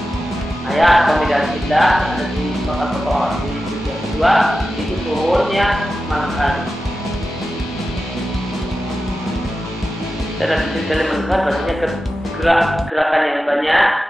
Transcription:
Already playing: E1 E2 B2 E3 G#3 B3 E4 G#4
0.13 A1 E2 B2 E3 G#3 B3 E4 G#4, kick, crash
0.31 C#2 E2 B2 E3 G#3 B3 E4 G#4, snare
0.41 kick
0.50 E1 E2 B2 E3 G#3 B3 E4 G#4, kick, crash
0.69 E2 B2 E3 G#3 B3 E4 G#4, snare
0.87 E1 E2 B2 E3 G#3 B3 E4 G#4, kick, crash
1.06 E1 E2 B2 E3 G#3 B3 E4 G#4, snare
1.16 kick
1.25 E1 E2 B2 E3 G#3 B3 E4 G#4, kick, crash
1.43 E1 E2 B2 E3 G#3 B3 E4 G#4, snare
1.62 A1 E2 B2 E3 G#3 B3 E4 G#4, kick, crash
1.80 A1 E2 B2 E3 G#3 B3 E4 G#4, snare
1.90 kick
1.98 B1 B2 D#3 F#3 B3 D#4, kick, crash
2.17 B2 D#3 F#3 B3 D#4, snare
2.35 B1 B2 D#3 F#3 B3 D#4, kick, crash
2.55 B1 B2 D#3 F#3 B3 D#4, snare
2.65 kick
2.74 B1 B2 D#3 F#3 B3 D#4, kick, crash
2.92 B1 B2 D#3 F#3 B3 D#4, snare
3.11 E2 B2 D#3 F#3 B3 D#4, kick, crash
3.29 G#1 B2 D#3 F#3 B3 D#4, snare
3.39 kick
3.48 A1 A2 E3 A3 C#4 E4, kick, crash
3.66 A2 E3 A3 C#4 E4, snare
3.85 A1 A2 E3 A3 C#4 E4, kick, crash
4.03 A1 A2 E3 A3 C#4 E4, snare
4.13 kick
4.22 A1 A2 E3 A3 C#4 E4, kick, crash
4.40 A1 A2 E3 A3 C#4 E4, snare
4.59 C#2 A2 E3 A3 C#4 E4, kick, crash
4.79 F#2 A2 E3 A3 C#4 E4, snare
4.88 kick
4.95 E1 E2 B2 E3 G#3 B3 E4, kick, crash
5.15 E2 B2 E3 G#3 B3 E4, snare
5.32 E1 E2 B2 E3, kick, crash
5.36 G#3 B3 E4
5.52 E1 E2 B2 E3 G#3 B3 E4, snare
5.63 kick
5.70 E1 E2 B2 E3, kick, crash
5.74 G#3 B3 E4
5.89 E1 E2 B2 E3, snare
5.93 G#3 B3 E4
6.09 A1 E2 B2 E3 G#3 B3 E4, kick, crash
6.27 C#2 E2 B2 E3 G#3 B3, snare
6.32 E4
6.38 kick
6.46 E1 E2 B2 E3 G#3 B3 E4, kick, crash
6.66 E2 B2 E3 G#3 B3 E4, snare
6.84 E1 E2 B2 E3 G#3 B3 E4, kick, crash
7.03 E1 E2 B2 E3 G#3 B3 E4, snare
7.14 kick
7.21 E1 E2 B2 E3 G#3 B3 E4, kick, crash
7.39 E1 E2 B2 E3 G#3 B3 E4, snare
7.58 A1 E2 B2 E3 G#3 B3 E4, kick, crash
7.76 A1 E2 B2 E3 G#3 B3 E4, snare
7.88 kick
7.97 B1 B2 D#3 F#3 B3 D#4, kick, crash
8.14 B2 D#3 F#3 B3 D#4, snare
8.32 B1 B2 D#3 F#3 B3 D#4, kick, crash
8.50 B1 B2 D#3 F#3 B3 D#4, snare
8.62 kick
8.68 B1 B2 D#3 F#3 B3 D#4, kick, crash
8.86 B2 D#3 F#3 B3 D#4, snare
8.90 B1
9.06 E2 B2 D#3 F#3 B3 D#4, kick, crash
9.24 B2 D#3 F#3 B3 D#4, snare
9.28 A2
9.36 kick
9.44 A1 A2 E3 A3 C#4 E4, kick, snare
9.63 A2 E3 A3 C#4 E4
9.82 A1 A2 E3 A3 C#4 E4, kick, snare
10.00 A1 A2 E3 A3 C#4 E4, snare
10.20 A1 A2 E3 A3 C#4 E4, kick, snare
10.38 A1 A2 E3 A3 C#4 E4
10.56 C#2 A2 E3 A3 C#4 E4, kick, snare
10.75 F#2 A2 E3 A3 C#4 E4, snare
10.94 C2 C3 G3 C4, kick, crash
11.12 C2 C3 G3, snare
11.31 C2 C3 G3, kick, open hi-hat
11.50 C2 C3 G3 C4, snare
11.68 C2 C3 G3, kick, open hi-hat
11.87 G1 C3 G3, snare
12.05 C2 C3 G3, kick, open hi-hat
12.24 G1 G2 D3 G3, snare
12.42 G1 G2 D3, kick, open hi-hat
12.59 G1 G2 D3, snare
12.78 G1 G2 D3, kick, open hi-hat

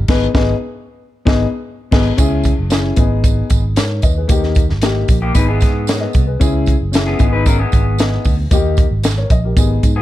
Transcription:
0.08 G#1 B3 D#4 G#4 B4, kick, snare, crash
0.34 G#1 B3 D#4 G#4 B4, kick, snare
1.25 G#1 B3 D#4 G#4 B4, kick, snare
1.91 G#1 B3 D#4 G#4 B4, kick, snare, crash
2.17 C#2 C#4 E4 G#4, kick, closed hi-hat, tambourine
2.44 kick, closed hi-hat, tambourine
2.58 F#1
2.70 C#4 E4 G#4, snare, closed hi-hat, tambourine
2.96 G#1 B3 D#4 G#4, kick, closed hi-hat, tambourine
3.24 kick, closed hi-hat, tambourine
3.50 G#1, kick, closed hi-hat, tambourine
3.76 G#2 A#4 C#5, snare, closed hi-hat, tambourine
4.02 D#2 B4 D#5, kick, closed hi-hat, tambourine
4.17 G#4 B4
4.28 D#2 A#3 D#4 G4, kick, closed hi-hat, tambourine
4.43 snare
4.55 kick, closed hi-hat, tambourine
4.70 G#1, snare
4.81 A#3 D#4 G4, snare, closed hi-hat, tambourine
5.08 A#1, kick, closed hi-hat, tambourine
5.22 A#3 G4
5.34 G#1 B3 D#4 G#4 B4, kick, closed hi-hat, tambourine
5.48 B3 G#4
5.61 G#2, kick, snare, closed hi-hat, tambourine
5.87 A#4 C#5, snare, closed hi-hat, tambourine
6.00 B4 D#5
6.13 C2, kick, closed hi-hat, tambourine
6.27 G#4 B4
6.40 C#2 C#4 E4 G#4, kick, closed hi-hat, tambourine
6.66 kick, closed hi-hat, tambourine
6.81 F#1
6.92 C#4 E4 G#4, snare, closed hi-hat, tambourine
7.07 B3 G#4
7.18 G#1 B3 D#4 G#4, kick, closed hi-hat, tambourine
7.33 D#4 B4
7.46 C#4 A#4, kick, closed hi-hat, tambourine
7.59 B3 G#4
7.72 G#1, kick, closed hi-hat, tambourine
7.98 B3 D#4 G#4, snare, closed hi-hat, tambourine
8.25 D2, kick, open hi-hat, tambourine
8.51 D#2 A#3 D#4 G4, kick, closed hi-hat, tambourine
8.77 kick, closed hi-hat, tambourine
8.91 G#1
9.04 snare, closed hi-hat, tambourine
9.17 A#4 C#5
9.30 A#1 D#5, kick, closed hi-hat, tambourine
9.44 G4 A#4
9.56 G#1 B3 D#4 G#4, kick, closed hi-hat, tambourine
9.83 G#2, kick, closed hi-hat, tambourine
9.96 B3 G#4

